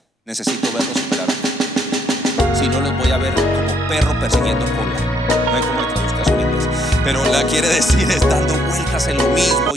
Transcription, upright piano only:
0, 0, Header, 1, 2, 480
1, 0, Start_track
1, 0, Key_signature, 6, "major"
1, 0, Tempo, 647110
1, 338, Time_signature, 6, 3, 24, 8
1, 7202, End_track
2, 0, Start_track
2, 0, Title_t, "Upright piano"
2, 0, Program_c, 0, 0
2, 1765, Note_on_c, 0, 58, 71
2, 1771, Note_on_c, 0, 66, 64
2, 1775, Note_on_c, 0, 68, 64
2, 1781, Note_on_c, 0, 77, 74
2, 1895, Control_c, 0, 64, 127
2, 2258, Note_off_c, 0, 58, 0
2, 2261, Note_off_c, 0, 66, 0
2, 2263, Note_off_c, 0, 68, 0
2, 2266, Note_off_c, 0, 77, 0
2, 2491, Note_on_c, 0, 58, 59
2, 2494, Note_on_c, 0, 64, 59
2, 2499, Note_on_c, 0, 68, 58
2, 2506, Note_on_c, 0, 74, 54
2, 2508, Control_c, 0, 64, 0
2, 2550, Note_off_c, 0, 74, 0
2, 2550, Note_on_c, 0, 75, 64
2, 2644, Control_c, 0, 64, 127
2, 2981, Note_off_c, 0, 58, 0
2, 2982, Note_off_c, 0, 64, 0
2, 2985, Note_off_c, 0, 68, 0
2, 3010, Note_off_c, 0, 75, 0
2, 3207, Note_on_c, 0, 59, 69
2, 3209, Note_on_c, 0, 63, 62
2, 3214, Note_on_c, 0, 49, 58
2, 3217, Note_on_c, 0, 70, 61
2, 3219, Note_on_c, 0, 71, 62
2, 3228, Control_c, 0, 64, 0
2, 3267, Note_off_c, 0, 71, 0
2, 3268, Note_on_c, 0, 73, 78
2, 3372, Control_c, 0, 64, 127
2, 3699, Note_off_c, 0, 59, 0
2, 3700, Note_off_c, 0, 63, 0
2, 3704, Note_off_c, 0, 70, 0
2, 3729, Note_off_c, 0, 73, 0
2, 3907, Note_off_c, 0, 49, 0
2, 3920, Note_on_c, 0, 59, 66
2, 3923, Note_on_c, 0, 63, 56
2, 3927, Note_on_c, 0, 70, 60
2, 3933, Note_on_c, 0, 75, 67
2, 4416, Note_off_c, 0, 59, 0
2, 4417, Note_off_c, 0, 63, 0
2, 4419, Note_off_c, 0, 70, 0
2, 4422, Note_off_c, 0, 75, 0
2, 4642, Note_on_c, 0, 58, 57
2, 4647, Note_on_c, 0, 51, 54
2, 4648, Note_on_c, 0, 66, 69
2, 4652, Note_on_c, 0, 68, 62
2, 4657, Note_on_c, 0, 75, 82
2, 4667, Control_c, 0, 64, 0
2, 4689, Note_on_c, 0, 59, 70
2, 4699, Note_off_c, 0, 58, 0
2, 4777, Control_c, 0, 64, 127
2, 5140, Note_off_c, 0, 66, 0
2, 5142, Note_off_c, 0, 68, 0
2, 5144, Note_off_c, 0, 75, 0
2, 5160, Note_off_c, 0, 59, 0
2, 5343, Note_off_c, 0, 51, 0
2, 5369, Note_on_c, 0, 58, 51
2, 5369, Note_on_c, 0, 66, 55
2, 5374, Note_on_c, 0, 68, 56
2, 5377, Note_on_c, 0, 75, 70
2, 5414, Note_on_c, 0, 59, 64
2, 5422, Note_off_c, 0, 58, 0
2, 5861, Note_off_c, 0, 66, 0
2, 5863, Note_off_c, 0, 68, 0
2, 5864, Note_off_c, 0, 75, 0
2, 5883, Note_off_c, 0, 59, 0
2, 6092, Note_on_c, 0, 59, 69
2, 6097, Note_on_c, 0, 65, 55
2, 6101, Note_on_c, 0, 49, 53
2, 6103, Note_on_c, 0, 68, 65
2, 6106, Note_on_c, 0, 73, 80
2, 6108, Control_c, 0, 64, 0
2, 6147, Note_off_c, 0, 65, 0
2, 6147, Note_on_c, 0, 66, 67
2, 6255, Control_c, 0, 64, 127
2, 6582, Note_off_c, 0, 59, 0
2, 6587, Note_off_c, 0, 68, 0
2, 6589, Note_off_c, 0, 73, 0
2, 6610, Note_off_c, 0, 66, 0
2, 6791, Note_off_c, 0, 49, 0
2, 6809, Note_on_c, 0, 59, 59
2, 6814, Note_on_c, 0, 65, 45
2, 6819, Note_on_c, 0, 68, 59
2, 6828, Note_on_c, 0, 73, 69
2, 6861, Note_on_c, 0, 66, 58
2, 6865, Note_off_c, 0, 65, 0
2, 7202, Note_off_c, 0, 59, 0
2, 7202, Note_off_c, 0, 66, 0
2, 7202, Note_off_c, 0, 68, 0
2, 7202, Note_off_c, 0, 73, 0
2, 7202, End_track
0, 0, End_of_file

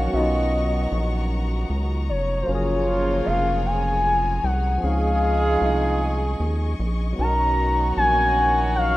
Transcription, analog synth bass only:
0, 0, Header, 1, 2, 480
1, 0, Start_track
1, 0, Tempo, 784314
1, 72, Time_signature, 6, 3, 24, 8
1, 5487, End_track
2, 0, Start_track
2, 0, Title_t, "Analog synth bass"
2, 0, Program_c, 0, 38
2, 84, Note_on_c, 0, 35, 100
2, 534, Note_off_c, 0, 35, 0
2, 563, Note_on_c, 0, 34, 93
2, 1013, Note_off_c, 0, 34, 0
2, 1040, Note_on_c, 0, 37, 91
2, 1282, Note_on_c, 0, 29, 101
2, 1291, Note_off_c, 0, 37, 0
2, 1493, Note_off_c, 0, 29, 0
2, 1519, Note_on_c, 0, 30, 91
2, 1971, Note_off_c, 0, 30, 0
2, 2004, Note_on_c, 0, 29, 93
2, 2693, Note_off_c, 0, 29, 0
2, 2716, Note_on_c, 0, 36, 104
2, 2930, Note_off_c, 0, 36, 0
2, 2959, Note_on_c, 0, 37, 97
2, 3411, Note_off_c, 0, 37, 0
2, 3436, Note_on_c, 0, 36, 81
2, 3890, Note_off_c, 0, 36, 0
2, 3917, Note_on_c, 0, 39, 81
2, 4131, Note_off_c, 0, 39, 0
2, 4159, Note_on_c, 0, 34, 96
2, 4372, Note_off_c, 0, 34, 0
2, 4400, Note_on_c, 0, 35, 107
2, 4852, Note_off_c, 0, 35, 0
2, 4879, Note_on_c, 0, 34, 92
2, 5487, Note_off_c, 0, 34, 0
2, 5487, End_track
0, 0, End_of_file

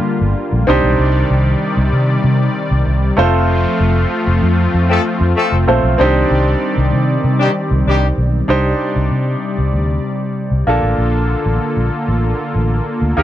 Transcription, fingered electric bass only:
0, 0, Header, 1, 2, 480
1, 0, Start_track
1, 0, Tempo, 625000
1, 761, Time_signature, 4, 2, 24, 8
1, 10161, End_track
2, 0, Start_track
2, 0, Title_t, "Fingered electric bass"
2, 0, Program_c, 0, 33
2, 163, Note_on_c, 0, 31, 91
2, 252, Note_off_c, 0, 31, 0
2, 404, Note_on_c, 0, 34, 92
2, 493, Note_off_c, 0, 34, 0
2, 524, Note_on_c, 0, 36, 94
2, 613, Note_off_c, 0, 36, 0
2, 644, Note_on_c, 0, 35, 94
2, 733, Note_off_c, 0, 35, 0
2, 763, Note_on_c, 0, 36, 101
2, 942, Note_off_c, 0, 36, 0
2, 1003, Note_on_c, 0, 36, 100
2, 1182, Note_off_c, 0, 36, 0
2, 1361, Note_on_c, 0, 36, 102
2, 1451, Note_off_c, 0, 36, 0
2, 1480, Note_on_c, 0, 48, 109
2, 1660, Note_off_c, 0, 48, 0
2, 1721, Note_on_c, 0, 48, 111
2, 1901, Note_off_c, 0, 48, 0
2, 2083, Note_on_c, 0, 36, 97
2, 2172, Note_off_c, 0, 36, 0
2, 2201, Note_on_c, 0, 36, 90
2, 2381, Note_off_c, 0, 36, 0
2, 2440, Note_on_c, 0, 29, 90
2, 2800, Note_off_c, 0, 29, 0
2, 2921, Note_on_c, 0, 29, 97
2, 3101, Note_off_c, 0, 29, 0
2, 3281, Note_on_c, 0, 29, 102
2, 3371, Note_off_c, 0, 29, 0
2, 3401, Note_on_c, 0, 41, 99
2, 3581, Note_off_c, 0, 41, 0
2, 3641, Note_on_c, 0, 41, 101
2, 3821, Note_off_c, 0, 41, 0
2, 4000, Note_on_c, 0, 41, 94
2, 4090, Note_off_c, 0, 41, 0
2, 4240, Note_on_c, 0, 29, 91
2, 4330, Note_off_c, 0, 29, 0
2, 4358, Note_on_c, 0, 34, 92
2, 4450, Note_off_c, 0, 34, 0
2, 4481, Note_on_c, 0, 35, 89
2, 4571, Note_off_c, 0, 35, 0
2, 4604, Note_on_c, 0, 36, 102
2, 4783, Note_off_c, 0, 36, 0
2, 4845, Note_on_c, 0, 36, 102
2, 5024, Note_off_c, 0, 36, 0
2, 5203, Note_on_c, 0, 36, 108
2, 5292, Note_off_c, 0, 36, 0
2, 5323, Note_on_c, 0, 48, 105
2, 5502, Note_off_c, 0, 48, 0
2, 5561, Note_on_c, 0, 48, 100
2, 5741, Note_off_c, 0, 48, 0
2, 5922, Note_on_c, 0, 36, 90
2, 6012, Note_off_c, 0, 36, 0
2, 6042, Note_on_c, 0, 36, 94
2, 6222, Note_off_c, 0, 36, 0
2, 6279, Note_on_c, 0, 35, 81
2, 6460, Note_off_c, 0, 35, 0
2, 6518, Note_on_c, 0, 36, 89
2, 6699, Note_off_c, 0, 36, 0
2, 6882, Note_on_c, 0, 36, 87
2, 6972, Note_off_c, 0, 36, 0
2, 6999, Note_on_c, 0, 48, 89
2, 7180, Note_off_c, 0, 48, 0
2, 7360, Note_on_c, 0, 36, 84
2, 7450, Note_off_c, 0, 36, 0
2, 7479, Note_on_c, 0, 38, 85
2, 7660, Note_off_c, 0, 38, 0
2, 8075, Note_on_c, 0, 36, 75
2, 8167, Note_off_c, 0, 36, 0
2, 8197, Note_on_c, 0, 34, 87
2, 8289, Note_off_c, 0, 34, 0
2, 8317, Note_on_c, 0, 33, 80
2, 8408, Note_off_c, 0, 33, 0
2, 8435, Note_on_c, 0, 34, 97
2, 8708, Note_off_c, 0, 34, 0
2, 8800, Note_on_c, 0, 33, 82
2, 8890, Note_off_c, 0, 33, 0
2, 9037, Note_on_c, 0, 34, 80
2, 9129, Note_off_c, 0, 34, 0
2, 9281, Note_on_c, 0, 33, 91
2, 9461, Note_off_c, 0, 33, 0
2, 9641, Note_on_c, 0, 33, 90
2, 9821, Note_off_c, 0, 33, 0
2, 9997, Note_on_c, 0, 38, 81
2, 10088, Note_off_c, 0, 38, 0
2, 10119, Note_on_c, 0, 39, 91
2, 10161, Note_off_c, 0, 39, 0
2, 10161, End_track
0, 0, End_of_file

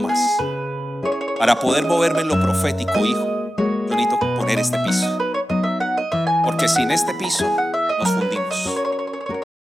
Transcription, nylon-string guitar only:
0, 0, Header, 1, 2, 480
1, 0, Start_track
1, 0, Tempo, 638298
1, 282, Time_signature, 3, 2, 24, 8
1, 7097, End_track
2, 0, Start_track
2, 0, Title_t, "Nylon-string guitar"
2, 0, Program_c, 0, 24
2, 0, Note_on_c, 0, 59, 48
2, 0, Note_on_c, 0, 64, 34
2, 0, Note_on_c, 0, 68, 42
2, 186, Note_off_c, 0, 59, 0
2, 188, Note_off_c, 0, 68, 0
2, 190, Note_off_c, 0, 64, 0
2, 297, Note_on_c, 0, 49, 59
2, 757, Note_off_c, 0, 49, 0
2, 772, Note_on_c, 0, 61, 38
2, 773, Note_on_c, 0, 64, 33
2, 778, Note_on_c, 0, 68, 34
2, 1153, Note_off_c, 0, 64, 0
2, 1154, Note_off_c, 0, 61, 0
2, 1157, Note_off_c, 0, 68, 0
2, 1249, Note_on_c, 0, 61, 43
2, 1253, Note_on_c, 0, 64, 41
2, 1260, Note_on_c, 0, 68, 47
2, 1632, Note_off_c, 0, 61, 0
2, 1635, Note_off_c, 0, 64, 0
2, 1639, Note_off_c, 0, 68, 0
2, 1736, Note_on_c, 0, 42, 58
2, 2199, Note_off_c, 0, 42, 0
2, 2222, Note_on_c, 0, 56, 38
2, 2222, Note_on_c, 0, 58, 31
2, 2224, Note_on_c, 0, 66, 42
2, 2603, Note_off_c, 0, 58, 0
2, 2604, Note_off_c, 0, 56, 0
2, 2605, Note_off_c, 0, 66, 0
2, 2690, Note_on_c, 0, 56, 43
2, 2694, Note_on_c, 0, 58, 35
2, 2702, Note_on_c, 0, 66, 42
2, 3078, Note_off_c, 0, 56, 0
2, 3080, Note_off_c, 0, 58, 0
2, 3086, Note_off_c, 0, 66, 0
2, 3170, Note_on_c, 0, 47, 65
2, 3641, Note_off_c, 0, 47, 0
2, 3650, Note_on_c, 0, 54, 33
2, 3656, Note_on_c, 0, 59, 33
2, 3661, Note_on_c, 0, 63, 36
2, 4037, Note_off_c, 0, 54, 0
2, 4041, Note_off_c, 0, 59, 0
2, 4043, Note_off_c, 0, 63, 0
2, 4133, Note_on_c, 0, 54, 37
2, 4139, Note_on_c, 0, 59, 33
2, 4141, Note_on_c, 0, 63, 45
2, 4517, Note_off_c, 0, 54, 0
2, 4520, Note_off_c, 0, 59, 0
2, 4521, Note_off_c, 0, 63, 0
2, 4609, Note_on_c, 0, 52, 53
2, 5074, Note_off_c, 0, 52, 0
2, 5098, Note_on_c, 0, 59, 36
2, 5108, Note_on_c, 0, 64, 32
2, 5110, Note_on_c, 0, 68, 37
2, 5477, Note_off_c, 0, 59, 0
2, 5483, Note_off_c, 0, 64, 0
2, 5483, Note_off_c, 0, 68, 0
2, 5560, Note_on_c, 0, 64, 37
2, 5564, Note_on_c, 0, 59, 41
2, 5569, Note_on_c, 0, 68, 49
2, 5945, Note_off_c, 0, 64, 0
2, 5947, Note_off_c, 0, 59, 0
2, 5949, Note_off_c, 0, 68, 0
2, 6030, Note_on_c, 0, 54, 65
2, 6501, Note_off_c, 0, 54, 0
2, 6506, Note_on_c, 0, 61, 34
2, 6508, Note_on_c, 0, 66, 30
2, 6508, Note_on_c, 0, 70, 41
2, 6896, Note_off_c, 0, 70, 0
2, 6897, Note_off_c, 0, 61, 0
2, 6897, Note_off_c, 0, 66, 0
2, 6986, Note_on_c, 0, 61, 42
2, 6991, Note_on_c, 0, 66, 39
2, 6996, Note_on_c, 0, 70, 50
2, 7097, Note_off_c, 0, 61, 0
2, 7097, Note_off_c, 0, 66, 0
2, 7097, Note_off_c, 0, 70, 0
2, 7097, End_track
0, 0, End_of_file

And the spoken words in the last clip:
más. Para poder moverme en lo profético, hijo, yo necesito poner este piso. Porque sin este piso nos fundimos.